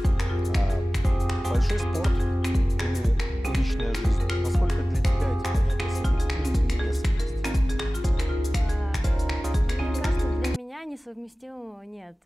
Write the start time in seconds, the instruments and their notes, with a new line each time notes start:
0.05 sub bass F2, tine electric piano C4 F4 G4 G#4, marimba C5, kick, cabasa
0.19 marimba A#4, finger snap, cabasa
0.29 marimba F4
0.45 cabasa
0.54 marimba F5, finger snap, kick, cabasa
0.70 marimba G#4, cabasa
0.94 finger snap, kick, cabasa
1.05 sub bass F2, tine electric piano C4 F4 G4 G#4, marimba C5, kick, cabasa
1.20 cabasa
1.30 finger snap
1.44 sub bass F2, tine electric piano C4 F4 G4 G#4, cabasa
1.55 marimba G#4, kick, cabasa
1.70 marimba G#4, finger snap, cabasa
1.80 tine electric piano C4 F4 G4 G#4, marimba C4
1.94 marimba C5, cabasa
2.04 sub bass F2, tine electric piano C4 F4 G4 G#4, marimba F4, finger snap, kick, cabasa
2.20 marimba G#4, cabasa
2.44 marimba C4, finger snap, cabasa
2.55 marimba A#4, kick, cabasa
2.70 cabasa
2.79 marimba G#4, finger snap
2.95 cabasa
3.04 kick, cabasa
3.20 marimba A#4, finger snap, cabasa
3.30 sub bass C2
3.44 tine electric piano C4 F4 G4 G#4, marimba C4, cabasa
3.54 marimba C4, finger snap, kick, cabasa
3.70 marimba G#4, cabasa
3.80 sub bass F1, marimba G#4
3.95 marimba F4, finger snap, cabasa
4.05 sub bass F2, tine electric piano C4 F4 G4 G#4, marimba C5, kick, cabasa
4.20 marimba A#4, cabasa
4.30 marimba F4, finger snap
4.45 cabasa
4.55 marimba F5, kick, cabasa
4.70 marimba G#4, finger snap, cabasa
4.95 kick, cabasa
5.05 sub bass F2, tine electric piano C4 F4 G4 G#4, marimba C5, finger snap, kick, cabasa
5.20 cabasa
5.44 sub bass F2, tine electric piano C4 F4 G4 G#4, finger snap, cabasa
5.55 marimba G#4, kick, cabasa
5.70 marimba G#4, cabasa
5.80 marimba C4, tine electric piano C4 F4 G4 G#4, finger snap
5.95 marimba C5, cabasa
6.04 sub bass C#2, tine electric piano C#4 D#4 F4 G#4, marimba F4, kick, closed hi-hat, cabasa
6.20 marimba G#4, closed hi-hat, cabasa
6.30 finger snap
6.45 marimba C4, closed hi-hat, cabasa
6.54 marimba A#4, kick, closed hi-hat, cabasa
6.70 finger snap, closed hi-hat, cabasa
6.79 marimba G#4
6.95 closed hi-hat, cabasa
7.04 finger snap, kick, closed hi-hat, cabasa
7.19 marimba A#4, closed hi-hat, cabasa
7.29 sub bass G#1
7.44 marimba C4, tine electric piano C#4 D#4 F4 A#4, finger snap, closed hi-hat, cabasa
7.54 marimba C4, kick, closed hi-hat, cabasa
7.69 marimba G#4, closed hi-hat, cabasa
7.79 sub bass G#1, marimba G#4, finger snap
7.94 marimba F4, cabasa
8.04 sub bass C#2, tine electric piano C#4 D#4 F4 G#4, marimba C5, kick, closed hi-hat, cabasa
8.19 marimba A#4, finger snap, closed hi-hat, cabasa
8.29 marimba F4
8.44 closed hi-hat, cabasa
8.54 marimba F5, finger snap, kick, closed hi-hat, cabasa
8.69 marimba G#4, closed hi-hat, cabasa
8.94 finger snap, kick, closed hi-hat, cabasa
9.04 sub bass C#2, tine electric piano C#4 D#4 F4 A#4, marimba C5, kick, closed hi-hat, cabasa
9.19 closed hi-hat, cabasa
9.29 finger snap
9.44 sub bass C#2, tine electric piano C#4 D#4 F4 G#4, closed hi-hat, cabasa
9.54 marimba G#4, kick, closed hi-hat, cabasa
9.69 marimba G#4, finger snap, closed hi-hat, cabasa
9.79 marimba C4, tine electric piano C#4 D#4 F4 G#4
9.94 marimba C5, cabasa
10.04 sub bass C#2, tine electric piano C#4 D#4 F4 G#4, marimba F4, finger snap, kick, closed hi-hat, cabasa
10.19 marimba G#4, closed hi-hat, cabasa
10.44 marimba C4, finger snap, closed hi-hat, cabasa